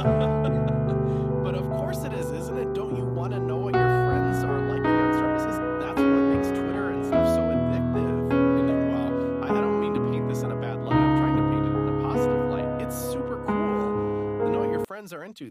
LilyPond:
\new Staff \with { instrumentName = "Grand piano" } { \time 9/8 \key e \minor \tempo 4. = 50 << { d,8 b,8 g'8 b'8 e''8 b'8 g'8 b,8 g'8 | \key b \major b,,8 fis,8 gis'8 b'8 dis''8 b'8 gis'8 fis,8 gis'8 | e,8 b,8 gis'8 b'8 dis''8 b'8 gis'8 b,8 gis'8 | cis,8 gis,8 gis'8 b'8 dis''8 b'8 gis'8 gis,8 gis'8 | } \\ { a2. r4. | fis'4. dis'4. cis'4. | e'4. cis'4. gis4. | dis'4. b4. gis4 ais8 | } >> }